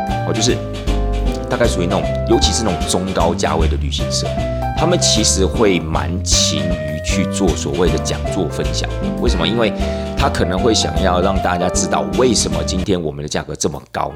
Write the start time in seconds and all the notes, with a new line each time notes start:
0.09 A#1 D5 G5, brush sweep, kick, snare
0.34 F5, snare
0.48 G#1 G#4 D5, kick, snare, hi-hat pedal
0.73 snare
0.87 G1 G#3 C4 D4 F4, kick, snare, hi-hat pedal
1.12 snare
1.25 A1 B3 C4 E4 G4, brush sweep, kick, snare
1.50 snare
1.63 B1 D5, kick, snare, hi-hat pedal
1.90 E5, snare
2.03 C2 E5, kick, snare
2.31 G5
2.40 D#2 A#3 C#4 G4 A4 G5, brush sweep, kick, snare
2.45 C#5
2.67 F5, snare
2.80 F2, kick, snare, hi-hat pedal
2.84 G4 C#5
3.06 snare
3.20 G2, kick, snare, hi-hat pedal
3.45 snare
3.59 D2, brush sweep, kick, snare
3.98 C2 D5, kick, snare, hi-hat pedal
4.24 E5, snare
4.37 B1 E5, kick, snare
4.62 G5
4.76 C2 E5 G5, brush sweep, kick, snare
4.90 snare
5.01 E5, snare
5.15 D2 E4 C5, kick, snare, hi-hat pedal
5.54 E2 A#3 D4 E4 G4, kick, snare
5.93 F2, brush sweep, kick, snare
6.31 G2 D5, kick, snare, hi-hat pedal
6.57 D#5, snare
6.70 F2 D#5, kick, snare
7.08 G2 B4 D5, brush sweep, kick, snare
7.47 E2, kick, snare, hi-hat pedal
7.72 muted upright bass stroke, snare
7.85 D2 A3 B3 D4 F4 B4 D5, kick, snare, hi-hat pedal
8.12 snare
8.24 C2 G4 A4 E5, brush sweep, kick, snare
8.50 E4 A4 C5
8.63 A1, kick, snare, hi-hat pedal
8.88 E4 A4 C5, snare
9.02 G1 G3 A3 D4 E4, kick, snare
9.27 D4 E4 A#4, kick, ride
9.40 C2 G3 A#3 D4 E4, brush sweep
9.66 D5, muted upright bass stroke
9.79 D2 G4 A#4 E5, kick, snare, hi-hat pedal
10.05 snare
10.18 E2 D5, kick, snare, hi-hat pedal
10.43 E5
10.56 F2 G3 A3 B3 E4 A4 B4 F5, brush sweep, kick, snare
10.82 G5
10.96 D2 G3 A3 B3 E4 E5, kick, snare, hi-hat pedal
11.22 E5, snare
11.35 E2 F5, kick, snare
11.60 G4 A4 D5
11.73 F2 G3 A3 D4 D#4, brush sweep, kick, snare
12.12 D#2, kick, snare, hi-hat pedal
12.38 snare
12.51 D2 D5, kick, snare, hi-hat pedal
12.77 D#5, snare